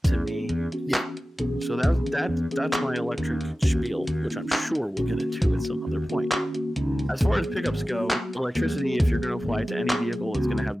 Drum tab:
HH |xxxxxxxxxx-xxxxx|xxxxxxxxxx-xxxxx|xxxxxxxxxx-xxxxx|
CP |----x-------x---|----x-------x---|----x-------x---|
BD |o-------o-------|o-------o-------|o-------o-------|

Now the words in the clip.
to me. Yeah. So that that that's my electric spiel, which I'm sure we'll get into at some other point. As far as pickups go, electricity, if you're going to apply it to any vehicle, is going to have